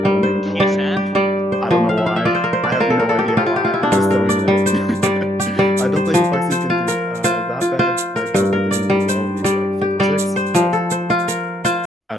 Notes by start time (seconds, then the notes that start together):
Already playing: G2 F4 A#4 C5 D5
0.05 G3
0.23 C5
0.60 G3 D5
0.97 G4
1.15 G3 D5
1.52 C5
1.71 F3
1.89 F5
1.97 E5
2.06 F5
2.16 E5
2.25 F4 D5
2.35 C5
2.44 A#4
2.53 C5
2.64 D5
2.72 C5
2.80 F4 A#4
2.90 A4
3.00 A#4
3.09 A4
3.19 G4
3.28 A4
3.37 F4 G4
3.46 F4
3.56 G4
3.65 F4
3.74 E4
3.83 D4
3.92 G2, shaker
4.02 shaker
4.11 A#4, shaker
4.29 D5, shaker
4.39 shaker
4.48 G3
4.57 shaker
4.66 C5, shaker
4.95 shaker
5.03 G3 D5, shaker
5.40 G4, shaker
5.59 G3 D5
5.77 shaker
5.96 C5, shaker
6.05 shaker
6.14 F3, shaker
6.24 shaker
6.33 A4
6.51 C5, shaker
6.60 shaker
6.70 F4
6.88 A#4, shaker
7.15 shaker
7.24 F4 C5, shaker
7.61 F4, shaker
7.79 F4 C5
7.98 shaker
8.16 A#4, shaker
8.26 shaker
8.34 G2, shaker
8.53 A#4
8.71 D5, shaker
8.90 G3
9.00 shaker
9.08 C5, shaker
9.37 shaker
9.44 G3 D5, shaker
9.81 G4
10.00 G3 D5
10.18 shaker
10.36 C5, shaker
10.46 shaker
10.54 F3, shaker
10.73 A4, shaker
10.91 C5, shaker
11.10 F4, shaker
11.19 shaker
11.28 A#4, shaker
11.65 F4 C5, shaker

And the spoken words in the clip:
I don't even know why. I don't know why. Wow. I have no idea why. I'm just throwing it out. I don't think Complexity is going to do uh, that bad. I don't think they're going to do well, maybe like fifth or sixth, but I